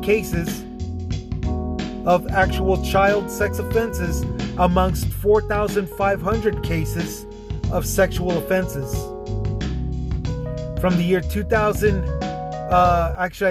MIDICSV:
0, 0, Header, 1, 5, 480
1, 0, Start_track
1, 0, Key_signature, 6, "major"
1, 0, Tempo, 652174
1, 1779, Time_signature, 4, 2, 24, 8
1, 9678, End_track
2, 0, Start_track
2, 0, Title_t, "Flugelhorn"
2, 0, Program_c, 0, 56
2, 2272, Note_on_c, 0, 70, 94
2, 2489, Note_off_c, 0, 70, 0
2, 2514, Note_on_c, 0, 71, 107
2, 3437, Note_off_c, 0, 71, 0
2, 9678, End_track
3, 0, Start_track
3, 0, Title_t, "Tine electric piano"
3, 0, Program_c, 1, 4
3, 0, Note_on_c, 1, 56, 76
3, 0, Note_on_c, 1, 59, 71
3, 0, Note_on_c, 1, 63, 78
3, 0, Note_on_c, 1, 66, 96
3, 19, Control_c, 1, 64, 127
3, 708, Note_off_c, 1, 56, 0
3, 713, Note_off_c, 1, 59, 0
3, 717, Note_off_c, 1, 63, 0
3, 744, Note_off_c, 1, 66, 0
3, 1059, Note_on_c, 1, 56, 84
3, 1067, Note_on_c, 1, 59, 78
3, 1074, Note_on_c, 1, 63, 75
3, 1084, Note_on_c, 1, 66, 91
3, 1700, Note_off_c, 1, 56, 0
3, 1704, Note_off_c, 1, 59, 0
3, 1707, Note_off_c, 1, 63, 0
3, 1712, Note_off_c, 1, 66, 0
3, 1775, Note_on_c, 1, 56, 82
3, 1784, Note_on_c, 1, 59, 70
3, 1789, Note_on_c, 1, 63, 69
3, 1800, Note_on_c, 1, 65, 69
3, 1846, Note_on_c, 1, 66, 93
3, 1847, Note_off_c, 1, 65, 0
3, 2626, Note_off_c, 1, 56, 0
3, 2631, Note_off_c, 1, 59, 0
3, 2633, Note_off_c, 1, 63, 0
3, 2662, Note_off_c, 1, 66, 0
3, 2973, Note_on_c, 1, 56, 69
3, 2981, Note_on_c, 1, 59, 62
3, 2988, Note_on_c, 1, 63, 60
3, 2994, Note_on_c, 1, 65, 75
3, 3617, Note_off_c, 1, 56, 0
3, 3620, Note_off_c, 1, 59, 0
3, 3624, Note_off_c, 1, 63, 0
3, 3627, Note_off_c, 1, 65, 0
3, 3708, Control_c, 1, 64, 0
3, 3848, Control_c, 1, 64, 127
3, 3947, Note_on_c, 1, 68, 91
3, 4315, Note_off_c, 1, 68, 0
3, 4356, Note_on_c, 1, 70, 89
3, 4421, Note_on_c, 1, 56, 51
3, 4427, Note_on_c, 1, 58, 46
3, 4429, Note_on_c, 1, 65, 59
3, 4676, Note_on_c, 1, 68, 99
3, 4677, Note_off_c, 1, 70, 0
3, 4817, Note_off_c, 1, 68, 0
3, 4832, Note_on_c, 1, 70, 80
3, 5049, Note_off_c, 1, 70, 0
3, 5111, Note_off_c, 1, 56, 0
3, 5113, Note_off_c, 1, 58, 0
3, 5114, Note_off_c, 1, 65, 0
3, 5625, Note_on_c, 1, 56, 52
3, 5630, Note_on_c, 1, 58, 50
3, 5633, Note_on_c, 1, 65, 58
3, 5840, Note_off_c, 1, 56, 0
3, 5841, Note_off_c, 1, 58, 0
3, 5869, Note_on_c, 1, 66, 74
3, 5965, Note_off_c, 1, 65, 0
3, 5998, Note_off_c, 1, 66, 0
3, 6013, Note_on_c, 1, 68, 71
3, 6054, Note_off_c, 1, 68, 0
3, 6109, Note_on_c, 1, 73, 88
3, 6351, Note_off_c, 1, 73, 0
3, 6352, Note_on_c, 1, 70, 79
3, 6492, Note_on_c, 1, 68, 85
3, 6493, Note_off_c, 1, 70, 0
3, 6586, Note_off_c, 1, 68, 0
3, 6586, Note_on_c, 1, 66, 85
3, 6831, Note_on_c, 1, 56, 44
3, 6832, Note_on_c, 1, 58, 40
3, 6836, Note_on_c, 1, 65, 45
3, 7042, Note_off_c, 1, 56, 0
3, 7042, Note_off_c, 1, 58, 0
3, 7044, Note_off_c, 1, 65, 0
3, 7068, Note_on_c, 1, 52, 55
3, 7069, Control_c, 1, 64, 0
3, 7072, Note_on_c, 1, 59, 53
3, 7074, Note_on_c, 1, 62, 61
3, 7220, Control_c, 1, 64, 127
3, 7401, Note_off_c, 1, 52, 0
3, 7403, Note_off_c, 1, 59, 0
3, 7404, Note_off_c, 1, 62, 0
3, 7513, Note_off_c, 1, 66, 0
3, 7547, Control_c, 1, 64, 0
3, 7547, Note_on_c, 1, 51, 52
3, 7552, Note_on_c, 1, 58, 44
3, 7556, Note_on_c, 1, 61, 61
3, 7558, Note_on_c, 1, 71, 91
3, 7679, Control_c, 1, 64, 127
3, 7683, Note_off_c, 1, 71, 0
3, 7698, Note_on_c, 1, 75, 90
3, 7914, Note_off_c, 1, 75, 0
3, 8234, Note_off_c, 1, 51, 0
3, 8236, Note_off_c, 1, 58, 0
3, 8238, Note_off_c, 1, 61, 0
3, 8506, Note_on_c, 1, 51, 52
3, 8509, Note_on_c, 1, 58, 49
3, 8512, Note_on_c, 1, 61, 58
3, 8719, Note_off_c, 1, 51, 0
3, 8720, Note_off_c, 1, 58, 0
3, 8722, Note_off_c, 1, 61, 0
3, 8757, Note_on_c, 1, 71, 92
3, 8893, Note_on_c, 1, 73, 92
3, 8896, Note_off_c, 1, 71, 0
3, 8987, Note_off_c, 1, 73, 0
3, 8989, Note_on_c, 1, 78, 104
3, 9225, Note_on_c, 1, 75, 102
3, 9231, Note_off_c, 1, 78, 0
3, 9368, Note_on_c, 1, 73, 99
3, 9370, Note_off_c, 1, 75, 0
3, 9462, Note_on_c, 1, 71, 87
3, 9464, Note_off_c, 1, 73, 0
3, 9469, Control_c, 1, 64, 0
3, 9584, Control_c, 1, 64, 127
3, 9678, Note_off_c, 1, 71, 0
3, 9678, End_track
4, 0, Start_track
4, 0, Title_t, "Fingered electric bass"
4, 0, Program_c, 2, 33
4, 0, Note_on_c, 2, 37, 106
4, 279, Note_off_c, 2, 37, 0
4, 588, Note_on_c, 2, 41, 93
4, 793, Note_off_c, 2, 41, 0
4, 1054, Note_on_c, 2, 39, 87
4, 1265, Note_off_c, 2, 39, 0
4, 1786, Note_on_c, 2, 37, 109
4, 2201, Note_off_c, 2, 37, 0
4, 2505, Note_on_c, 2, 41, 92
4, 2711, Note_off_c, 2, 41, 0
4, 2888, Note_on_c, 2, 39, 78
4, 2969, Note_off_c, 2, 39, 0
4, 2979, Note_on_c, 2, 37, 85
4, 3104, Note_off_c, 2, 37, 0
4, 3118, Note_on_c, 2, 35, 87
4, 3362, Note_off_c, 2, 35, 0
4, 3362, Note_on_c, 2, 37, 87
4, 3446, Note_off_c, 2, 37, 0
4, 3467, Note_on_c, 2, 37, 83
4, 3672, Note_off_c, 2, 37, 0
4, 3704, Note_on_c, 2, 30, 93
4, 4120, Note_off_c, 2, 30, 0
4, 4429, Note_on_c, 2, 34, 83
4, 4633, Note_off_c, 2, 34, 0
4, 4892, Note_on_c, 2, 32, 81
4, 5104, Note_off_c, 2, 32, 0
4, 5626, Note_on_c, 2, 30, 100
4, 6041, Note_off_c, 2, 30, 0
4, 6351, Note_on_c, 2, 34, 82
4, 6554, Note_off_c, 2, 34, 0
4, 6828, Note_on_c, 2, 32, 88
4, 7033, Note_off_c, 2, 32, 0
4, 7074, Note_on_c, 2, 36, 96
4, 7485, Note_off_c, 2, 36, 0
4, 7547, Note_on_c, 2, 35, 105
4, 7962, Note_off_c, 2, 35, 0
4, 8269, Note_on_c, 2, 39, 91
4, 8474, Note_off_c, 2, 39, 0
4, 8735, Note_on_c, 2, 37, 98
4, 8945, Note_off_c, 2, 37, 0
4, 9462, Note_on_c, 2, 37, 110
4, 9678, Note_off_c, 2, 37, 0
4, 9678, End_track
5, 0, Start_track
5, 0, Title_t, "Drums"
5, 97, Note_on_c, 9, 42, 61
5, 171, Note_off_c, 9, 42, 0
5, 245, Note_on_c, 9, 36, 91
5, 248, Note_on_c, 9, 42, 36
5, 319, Note_off_c, 9, 36, 0
5, 321, Note_off_c, 9, 42, 0
5, 341, Note_on_c, 9, 42, 65
5, 348, Note_on_c, 9, 38, 115
5, 351, Note_on_c, 9, 26, 82
5, 414, Note_off_c, 9, 42, 0
5, 421, Note_off_c, 9, 38, 0
5, 425, Note_off_c, 9, 26, 0
5, 585, Note_on_c, 9, 42, 58
5, 659, Note_off_c, 9, 42, 0
5, 732, Note_on_c, 9, 42, 35
5, 805, Note_off_c, 9, 42, 0
5, 814, Note_on_c, 9, 36, 92
5, 824, Note_on_c, 9, 42, 91
5, 887, Note_off_c, 9, 36, 0
5, 898, Note_off_c, 9, 42, 0
5, 969, Note_on_c, 9, 36, 87
5, 1042, Note_off_c, 9, 36, 0
5, 1052, Note_on_c, 9, 36, 97
5, 1062, Note_on_c, 9, 42, 62
5, 1125, Note_off_c, 9, 36, 0
5, 1135, Note_off_c, 9, 42, 0
5, 1317, Note_on_c, 9, 38, 105
5, 1317, Note_on_c, 9, 42, 89
5, 1320, Note_on_c, 9, 26, 84
5, 1391, Note_off_c, 9, 38, 0
5, 1391, Note_off_c, 9, 42, 0
5, 1394, Note_off_c, 9, 26, 0
5, 1544, Note_on_c, 9, 42, 64
5, 1618, Note_off_c, 9, 42, 0
5, 1684, Note_on_c, 9, 36, 91
5, 1757, Note_off_c, 9, 36, 0
5, 1782, Note_on_c, 9, 36, 106
5, 1784, Note_on_c, 9, 42, 82
5, 1855, Note_off_c, 9, 36, 0
5, 1858, Note_off_c, 9, 42, 0
5, 2022, Note_on_c, 9, 42, 65
5, 2095, Note_off_c, 9, 42, 0
5, 2166, Note_on_c, 9, 36, 92
5, 2173, Note_on_c, 9, 42, 37
5, 2240, Note_off_c, 9, 36, 0
5, 2247, Note_off_c, 9, 42, 0
5, 2260, Note_on_c, 9, 42, 74
5, 2267, Note_on_c, 9, 38, 109
5, 2270, Note_on_c, 9, 26, 83
5, 2334, Note_off_c, 9, 42, 0
5, 2341, Note_off_c, 9, 38, 0
5, 2344, Note_off_c, 9, 26, 0
5, 2507, Note_on_c, 9, 42, 55
5, 2580, Note_off_c, 9, 42, 0
5, 2653, Note_on_c, 9, 42, 33
5, 2727, Note_off_c, 9, 42, 0
5, 2732, Note_on_c, 9, 36, 94
5, 2746, Note_on_c, 9, 42, 85
5, 2805, Note_off_c, 9, 36, 0
5, 2819, Note_off_c, 9, 42, 0
5, 2978, Note_on_c, 9, 42, 58
5, 3052, Note_off_c, 9, 42, 0
5, 3113, Note_on_c, 9, 36, 97
5, 3116, Note_on_c, 9, 42, 35
5, 3187, Note_off_c, 9, 36, 0
5, 3190, Note_off_c, 9, 42, 0
5, 3233, Note_on_c, 9, 38, 104
5, 3233, Note_on_c, 9, 42, 96
5, 3236, Note_on_c, 9, 26, 85
5, 3307, Note_off_c, 9, 38, 0
5, 3307, Note_off_c, 9, 42, 0
5, 3310, Note_off_c, 9, 26, 0
5, 3463, Note_on_c, 9, 46, 46
5, 3537, Note_off_c, 9, 46, 0
5, 3600, Note_on_c, 9, 36, 89
5, 3674, Note_off_c, 9, 36, 0
5, 3698, Note_on_c, 9, 42, 76
5, 3699, Note_on_c, 9, 36, 101
5, 3772, Note_off_c, 9, 36, 0
5, 3772, Note_off_c, 9, 42, 0
5, 3936, Note_on_c, 9, 42, 60
5, 4010, Note_off_c, 9, 42, 0
5, 4083, Note_on_c, 9, 36, 88
5, 4157, Note_off_c, 9, 36, 0
5, 4177, Note_on_c, 9, 42, 68
5, 4184, Note_on_c, 9, 38, 94
5, 4187, Note_on_c, 9, 26, 83
5, 4250, Note_off_c, 9, 42, 0
5, 4257, Note_off_c, 9, 38, 0
5, 4261, Note_off_c, 9, 26, 0
5, 4420, Note_on_c, 9, 42, 53
5, 4493, Note_off_c, 9, 42, 0
5, 4650, Note_on_c, 9, 36, 92
5, 4664, Note_on_c, 9, 42, 80
5, 4724, Note_off_c, 9, 36, 0
5, 4738, Note_off_c, 9, 42, 0
5, 4805, Note_on_c, 9, 36, 77
5, 4879, Note_off_c, 9, 36, 0
5, 4888, Note_on_c, 9, 36, 95
5, 4892, Note_on_c, 9, 42, 59
5, 4962, Note_off_c, 9, 36, 0
5, 4966, Note_off_c, 9, 42, 0
5, 5147, Note_on_c, 9, 42, 87
5, 5148, Note_on_c, 9, 38, 102
5, 5151, Note_on_c, 9, 26, 81
5, 5221, Note_off_c, 9, 38, 0
5, 5221, Note_off_c, 9, 42, 0
5, 5224, Note_off_c, 9, 26, 0
5, 5382, Note_on_c, 9, 46, 45
5, 5456, Note_off_c, 9, 46, 0
5, 5522, Note_on_c, 9, 36, 79
5, 5596, Note_off_c, 9, 36, 0
5, 5621, Note_on_c, 9, 36, 106
5, 5622, Note_on_c, 9, 42, 83
5, 5694, Note_off_c, 9, 36, 0
5, 5696, Note_off_c, 9, 42, 0
5, 5858, Note_on_c, 9, 42, 66
5, 5932, Note_off_c, 9, 42, 0
5, 6006, Note_on_c, 9, 36, 86
5, 6011, Note_on_c, 9, 42, 39
5, 6080, Note_off_c, 9, 36, 0
5, 6084, Note_off_c, 9, 42, 0
5, 6102, Note_on_c, 9, 42, 74
5, 6109, Note_on_c, 9, 38, 102
5, 6112, Note_on_c, 9, 26, 82
5, 6175, Note_off_c, 9, 42, 0
5, 6182, Note_off_c, 9, 38, 0
5, 6185, Note_off_c, 9, 26, 0
5, 6344, Note_on_c, 9, 42, 57
5, 6418, Note_off_c, 9, 42, 0
5, 6493, Note_on_c, 9, 42, 33
5, 6566, Note_off_c, 9, 42, 0
5, 6575, Note_on_c, 9, 36, 94
5, 6587, Note_on_c, 9, 42, 86
5, 6649, Note_off_c, 9, 36, 0
5, 6661, Note_off_c, 9, 42, 0
5, 6818, Note_on_c, 9, 42, 64
5, 6892, Note_off_c, 9, 42, 0
5, 6956, Note_on_c, 9, 36, 90
5, 6958, Note_on_c, 9, 42, 35
5, 7029, Note_off_c, 9, 36, 0
5, 7031, Note_off_c, 9, 42, 0
5, 7072, Note_on_c, 9, 38, 95
5, 7072, Note_on_c, 9, 42, 87
5, 7075, Note_on_c, 9, 26, 85
5, 7145, Note_off_c, 9, 38, 0
5, 7145, Note_off_c, 9, 42, 0
5, 7149, Note_off_c, 9, 26, 0
5, 7303, Note_on_c, 9, 46, 43
5, 7377, Note_off_c, 9, 46, 0
5, 7444, Note_on_c, 9, 36, 89
5, 7445, Note_on_c, 9, 42, 34
5, 7517, Note_off_c, 9, 36, 0
5, 7519, Note_off_c, 9, 42, 0
5, 7543, Note_on_c, 9, 36, 108
5, 7545, Note_on_c, 9, 42, 81
5, 7617, Note_off_c, 9, 36, 0
5, 7618, Note_off_c, 9, 42, 0
5, 7783, Note_on_c, 9, 42, 66
5, 7856, Note_off_c, 9, 42, 0
5, 7928, Note_on_c, 9, 36, 91
5, 8001, Note_off_c, 9, 36, 0
5, 8022, Note_on_c, 9, 42, 74
5, 8029, Note_on_c, 9, 38, 109
5, 8032, Note_on_c, 9, 26, 89
5, 8096, Note_off_c, 9, 42, 0
5, 8103, Note_off_c, 9, 38, 0
5, 8106, Note_off_c, 9, 26, 0
5, 8261, Note_on_c, 9, 42, 55
5, 8334, Note_off_c, 9, 42, 0
5, 8493, Note_on_c, 9, 36, 93
5, 8504, Note_on_c, 9, 42, 88
5, 8566, Note_off_c, 9, 36, 0
5, 8578, Note_off_c, 9, 42, 0
5, 8648, Note_on_c, 9, 36, 85
5, 8721, Note_off_c, 9, 36, 0
5, 8731, Note_on_c, 9, 36, 92
5, 8738, Note_on_c, 9, 42, 65
5, 8804, Note_off_c, 9, 36, 0
5, 8812, Note_off_c, 9, 42, 0
5, 8878, Note_on_c, 9, 42, 33
5, 8951, Note_off_c, 9, 42, 0
5, 8990, Note_on_c, 9, 38, 105
5, 8990, Note_on_c, 9, 42, 93
5, 8993, Note_on_c, 9, 26, 80
5, 9063, Note_off_c, 9, 38, 0
5, 9063, Note_off_c, 9, 42, 0
5, 9067, Note_off_c, 9, 26, 0
5, 9215, Note_on_c, 9, 42, 62
5, 9289, Note_off_c, 9, 42, 0
5, 9358, Note_on_c, 9, 36, 91
5, 9361, Note_on_c, 9, 42, 36
5, 9432, Note_off_c, 9, 36, 0
5, 9435, Note_off_c, 9, 42, 0
5, 9456, Note_on_c, 9, 42, 92
5, 9458, Note_on_c, 9, 36, 117
5, 9530, Note_off_c, 9, 42, 0
5, 9532, Note_off_c, 9, 36, 0
5, 9678, End_track
0, 0, End_of_file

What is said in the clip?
cases of actual child sex offenses amongst 4,500 cases of sexual offenses. From the year 2000, uh, actually,